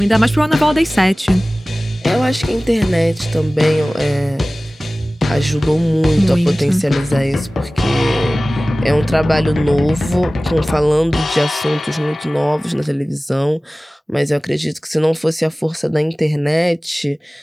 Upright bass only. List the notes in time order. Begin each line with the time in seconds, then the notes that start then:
0.13 A1
0.51 A1
1.28 A1
1.66 A1
2.05 A1
2.43 A1
2.82 A1
3.20 A1
3.59 A1
3.99 A1
4.40 A1
4.80 A1
5.21 A1
5.62 A1
6.04 A1
6.45 A1
6.88 A1
7.78 A1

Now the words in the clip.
Ainda mais pra uma novela das sete. Eu acho que a internet também é, ajudou muito, a Muito. potencializar isso, porque é um trabalho novo, com falando de assuntos muito novos na televisão, mas eu acredito que se não fosse a força da internet,